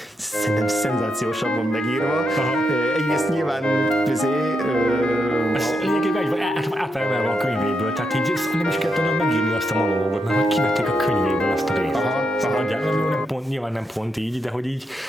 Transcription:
0.33 bassoon G#2, clarinet D#4, oboe C5
0.61 oboe F5
0.89 french horn C4, clarinet F4, oboe D#5, flute G#5
1.32 oboe C#5
1.44 french horn C4, clarinet D#4, oboe C5, flute G#5
1.72 oboe G#4
1.98 bassoon G2, oboe A#4
2.27 oboe C5
2.53 french horn D#4, oboe A#4, flute A#5
3.09 bassoon G2, french horn D#4, clarinet G4, flute A#5
3.36 clarinet F4
3.63 bassoon G#2, clarinet D#4, oboe C5
3.91 oboe F5
4.18 clarinet C4, french horn C4, oboe D#5, flute G#5
4.60 oboe C#5
4.74 bassoon C#2, french horn F4, oboe C5, flute F5
4.89 oboe A#4
5.02 oboe G#4
5.29 bassoon D#2, clarinet D#4, oboe G#4
5.86 french horn D#4, oboe G4, flute A#5
6.16 french horn G#4
6.44 french horn G4, flute A#5
6.87 french horn F4
6.99 bassoon G#2, oboe C5
7.26 oboe F5
7.55 french horn C4, clarinet C4, oboe D#5, flute G#5
7.97 oboe C#5
8.10 french horn C4, clarinet D#4, oboe C5, flute G#5
8.37 oboe G#4
8.65 bassoon G2, clarinet G4, oboe A#4
8.93 oboe C5
9.20 clarinet D#4, french horn D#4, oboe A#4, flute A#5
9.48 clarinet F4
9.74 bassoon G2, french horn D#4, clarinet G4, flute A#5
10.29 bassoon G#2, clarinet D#4, french horn D#4, oboe C5, flute G#5
10.57 oboe F5
10.84 bassoon C#2, french horn F4, clarinet F4, oboe D#5, flute G#5
11.12 french horn D#4
11.26 oboe C#5
11.40 bassoon D#2, french horn C#4, clarinet G4, oboe C5, flute G5
11.69 oboe A#4
11.96 bassoon G#2, french horn C4, clarinet G#4, oboe A#4, flute G#5
12.54 french horn C4, oboe G#4, flute G#5
12.82 flute C#6
13.11 flute C6

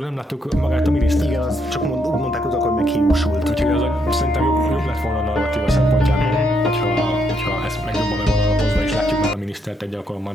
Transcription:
0.52 upright bass D#2, twelve-string acoustic guitar D#4
0.84 twelve-string acoustic guitar D4
1.01 upright bass D2
1.17 twelve-string acoustic guitar D#4
1.49 twelve-string acoustic guitar F4
1.81 twelve-string acoustic guitar D#4
2.13 twelve-string acoustic guitar F4
2.78 twelve-string acoustic guitar D4
3.10 upright bass D#2, twelve-string acoustic guitar D#4
3.42 twelve-string acoustic guitar D4
3.59 upright bass D2
3.74 twelve-string acoustic guitar D#4
4.07 twelve-string acoustic guitar F4
4.39 twelve-string acoustic guitar D#4
4.71 twelve-string acoustic guitar F4
5.36 twelve-string acoustic guitar D4
5.68 upright bass C2, twelve-string acoustic guitar D#4
6.00 twelve-string acoustic guitar D4
6.17 upright bass A#1
6.32 twelve-string acoustic guitar D#4
6.65 twelve-string acoustic guitar F4
6.97 twelve-string acoustic guitar D#4
7.29 twelve-string acoustic guitar F4
7.94 twelve-string acoustic guitar D#4
8.26 upright bass G#1, twelve-string acoustic guitar D#4
8.59 twelve-string acoustic guitar D4
8.75 upright bass G1
8.92 twelve-string acoustic guitar D#4
9.24 twelve-string acoustic guitar F4

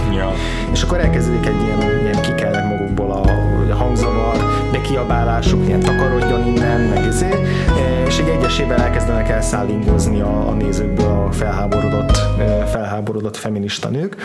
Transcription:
Already playing: upright bass E1, nylon-string guitar B2 E3 B3 G#4, upright piano E3 E4 G#4, cello E4
0.30 nylon-string guitar G#4, closed hi-hat
0.66 upright bass E1, nylon-string guitar B3, closed hi-hat
1.03 upright bass E1, nylon-string guitar E3, upright piano E3, cello G#4, kick, closed hi-hat
1.40 nylon-string guitar C#4, closed hi-hat
1.77 upright piano C#4, nylon-string guitar E4, closed hi-hat
1.81 mandolin G#4
2.13 upright bass E1, nylon-string guitar E3, upright piano G#4, mandolin C#5, snare, closed hi-hat
2.50 nylon-string guitar G#4, closed hi-hat
2.54 mandolin F#5
2.87 upright bass E1, nylon-string guitar C#4, closed hi-hat
3.23 upright bass G#1, nylon-string guitar G#2, upright piano D#3, cello G#4, kick, closed hi-hat
3.28 mandolin G#5
3.61 nylon-string guitar B3, closed hi-hat
3.98 upright piano B3, nylon-string guitar B4, closed hi-hat
4.03 mandolin C#6
4.34 upright bass G#1, nylon-string guitar C#3, upright piano D#4, snare, closed hi-hat
4.40 mandolin D#6
4.71 nylon-string guitar D#3, closed hi-hat
5.08 upright bass G#1, nylon-string guitar E3, closed hi-hat
5.44 upright bass F#1, nylon-string guitar F#3 D#4 F#4 A#4, upright piano F#3, cello F#4, kick, closed hi-hat
5.83 nylon-string guitar F#4, mandolin G#5, closed hi-hat
6.19 upright piano A#3, nylon-string guitar A#4, mandolin F#5, closed hi-hat
6.56 upright bass F#1, nylon-string guitar A#3, upright piano D#4, snare, closed hi-hat
6.61 mandolin G#5
6.93 nylon-string guitar G#3, mandolin F#5, closed hi-hat
7.31 upright bass F#1, nylon-string guitar F#3, mandolin C#5, closed hi-hat
7.67 upright bass E1, upright piano E3, nylon-string guitar E3, cello E4, mandolin B4, kick, closed hi-hat
8.05 nylon-string guitar B3, mandolin C#5, closed hi-hat
8.41 upright piano E4, nylon-string guitar G#4, mandolin E5, closed hi-hat
8.78 upright bass E1, nylon-string guitar B2, upright piano G#4, snare, closed hi-hat
9.15 nylon-string guitar G#4, closed hi-hat
9.51 upright bass E1, nylon-string guitar B3, closed hi-hat
9.88 upright bass E1, upright piano E3, nylon-string guitar E3, cello C#4, kick, closed hi-hat
10.25 nylon-string guitar C#4, closed hi-hat
10.62 upright piano C#4, nylon-string guitar G#4, closed hi-hat
10.98 upright bass E1, nylon-string guitar E3, upright piano G#4, snare, closed hi-hat
11.36 nylon-string guitar G#4, closed hi-hat
11.72 upright bass F#1, nylon-string guitar C#4, mandolin E5, closed hi-hat
12.09 upright bass G#1, nylon-string guitar G#2 G#3 B3 D#4 B4, cello D#4, mandolin D#5, kick, ride
12.47 nylon-string guitar G#3, ride

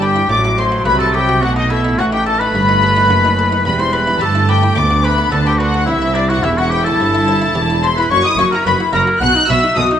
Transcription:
Already playing: double bass section G1, harpsichord G2, cello section G2, viola section G3
0.01 oboe G4, harpsichord B4, violin section G5
0.16 harpsichord E4
0.29 double bass section A1, harpsichord A2, cello section A2, viola section F#3, oboe D5, violin section D6
0.45 harpsichord F#4
0.58 harpsichord A4, oboe C5, violin section C6
0.72 harpsichord F#4
0.85 double bass section C2, harpsichord C3 A3, cello section C3, oboe B4, violin section B5
0.99 harpsichord F#4, oboe A4, violin section A5
1.13 oboe G4, harpsichord A4, violin section G5
1.29 harpsichord F#4
1.41 double bass section B1, cello section B2, harpsichord B2, viola section A3, oboe F#4, violin section F#5
1.55 oboe D#4, harpsichord D#4, violin section D#5
1.70 oboe E4, harpsichord A4, violin section E5
1.85 harpsichord D#4
1.97 double bass section A1, cello section A2, harpsichord A2 F#4, viola section A3, oboe F#4, violin section F#5
2.12 harpsichord D#4, oboe G4, violin section G5
2.26 oboe A4, harpsichord A4, violin section A5
2.39 harpsichord D#4, oboe B4, violin section B5
2.53 double bass section G1, cello section G2, harpsichord G2
2.69 harpsichord D#4
2.83 harpsichord A4
2.97 harpsichord D#4
3.10 double bass section F#1, cello section F#2, harpsichord F#2 F#4
3.25 harpsichord D#4
3.39 harpsichord A4
3.52 harpsichord D#4
3.65 double bass section E1, harpsichord E2, cello section E2, viola section G3, oboe B4, violin section B5
3.79 harpsichord E4, oboe C5, violin section C6
3.93 harpsichord B4, oboe B4, violin section B5
4.07 harpsichord E4
4.20 double bass section G1, harpsichord G2 G4, cello section G2, viola section A3, oboe A4, violin section A5
4.35 harpsichord E4
4.48 oboe G4, harpsichord B4, violin section G5
4.63 harpsichord E4
4.76 harpsichord D2, cello section D2, double bass section D2, viola section B3, oboe D5, violin section D6
4.91 harpsichord F#4
5.04 oboe B4, harpsichord B4, violin section B5
5.18 harpsichord F#4
5.31 double bass section D2, cello section D3, harpsichord D3 B3, oboe A4, violin section A5
5.45 harpsichord F#4, oboe G4, violin section G5
5.59 oboe F#4, harpsichord B4, violin section F#5
5.74 harpsichord F#4
5.86 double bass section C2, cello section C2, harpsichord C2, oboe E4, viola section E4, violin section E5
6.02 harpsichord E4
6.15 oboe D4, harpsichord C5, violin section D5
6.29 harpsichord E4, oboe F#4, violin section F#5
6.42 double bass section E1, cello section E2, harpsichord E2 G4, oboe E4, viola section E4, violin section E5
6.57 harpsichord E4, oboe F#4, violin section F#5
6.70 oboe G4, harpsichord C5, violin section G5
6.84 harpsichord E4, oboe A4, violin section A5
6.98 double bass section G1, cello section G2, harpsichord G2
7.14 harpsichord E4
7.28 harpsichord C5
7.42 harpsichord E4
7.54 double bass section E1, cello section E2, harpsichord E2 G4
7.70 harpsichord E4
7.82 oboe C5, harpsichord C5, violin section C6
7.96 harpsichord E4, oboe B4, violin section B5
8.09 double bass section F#1, cello section F#2, harpsichord F#2, viola section F#4, oboe C#5, violin section C#6
8.24 viola section E4, harpsichord F#4, oboe D#5, violin section D#6
8.37 double bass section F#1, cello section F#2, harpsichord F#2 E5, viola section F#4, oboe C#5, violin section C#6
8.50 viola section E4, harpsichord F#4, oboe A#4, violin section A#5
8.64 double bass section F#1, cello section F#2, harpsichord F#2 A#4, viola section F#4, oboe B4, violin section B5
8.80 viola section E4, harpsichord F#4
8.93 double bass section F#1, harpsichord F#2 E5, cello section F#2, viola section F#4, oboe A#4, violin section A#5
9.07 viola section E4, harpsichord F#4
9.20 double bass section B1, cello section B2, harpsichord B2, viola section F#4, oboe F#5, violin section F#6
9.36 viola section D#4, harpsichord D#4
9.47 double bass section B1, cello section B2, harpsichord B2 B4, viola section F#4, oboe E5, violin section E6
9.64 viola section D#4, harpsichord D#4
9.76 double bass section B1, cello section B2, harpsichord B2 A4, viola section F#4, oboe D#5, violin section D#6
9.91 harpsichord D#4, viola section D#4

